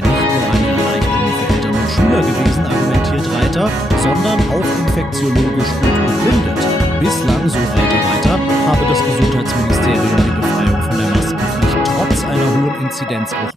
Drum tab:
HH |x-oxx-oxx-oxx-ox|x-oxx-oxx-oxx-ox|x-oxx-oxx-oxx-ox|x-oxx-oxx-oxx-ox|
SD |----o-------o---|----o------oo---|----o-------o---|----o-------o---|
BD |o---o---o---o---|o---o---o---o---|o---o---o---o---|o---o---o---o---|

HH |x-oxx-oxx-oxx-ox|x-oxx-oxx-oxx-ox|x-oxx-ox--------|
SD |----o-------o---|----o------oo---|----o-----------|
BD |o---o---o---o---|o---o---o---o---|o---o-----------|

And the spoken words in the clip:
nicht nur eine Erleichterung für Eltern und Schüler gewesen, argumentiert Reiter, sondern auch infektiologisch gut begründet. Bislang, so Reiter weiter, habe das Gesundheitsministerium die Befreiung von der Maskenpflicht trotz einer hohen Inzidenz auch